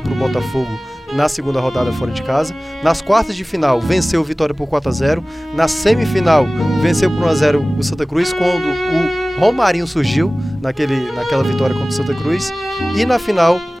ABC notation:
X:1
M:4/4
L:1/16
Q:"Swing 16ths" 1/4=87
K:G#m
V:1 name="Viola"
F2 A4 G2 =F4 =C2 _D2- | _D2 ^D2 E4 z6 D2- | D2 F4 A2 G4- G z2 F- | F12 z2 G2 |
A2 G4 =G6 =F4 |]
V:2 name="Tine electric piano"
[G,,D,F,A,B,C]2 z8 [=F,,_E,=A,=C_D]2 z4 | z6 [D,,E,=G,A,C]2 z4 [D,,E,G,A,C]2 z2 | z2 [G,,D,F,A,B,C]4 [G,,D,F,A,B,D]6 [G,,D,F,A,B,C]2 z2 | z8 z2 [G,,D,F,A,B,C]2 z4 |
z2 [G,,D,F,A,B,C]6 z2 [=F,,=A,=C_D_E]2 z4 |]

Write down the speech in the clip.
para o Botafogo na segunda rodada fora de casa. Nas quartas de final, venceu Vitória por 4 a 0 Na semifinal, venceu por 1 a 0 o Santa Cruz, quando o Romarinho surgiu naquele, naquela vitória contra o Santa Cruz. E na final,